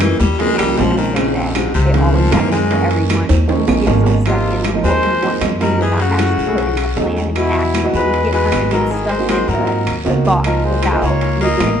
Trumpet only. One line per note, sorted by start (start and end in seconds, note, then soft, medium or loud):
4.28 4.63 F4 medium
4.84 5.38 C5 loud
5.62 5.79 A#4 medium
5.81 5.99 G#4 loud
6.01 7.13 F#4 medium
7.37 7.90 E4 medium
7.96 8.31 B4 loud
8.34 8.69 B4 medium
8.73 8.93 A#4 medium
8.91 9.09 G#4 medium
9.09 9.27 C5 medium
9.30 9.50 C5 medium
9.49 9.99 A#4 medium
10.44 10.66 A#4 medium
10.65 11.05 C5 medium
11.03 11.42 C#5 medium
11.43 11.80 D#5 medium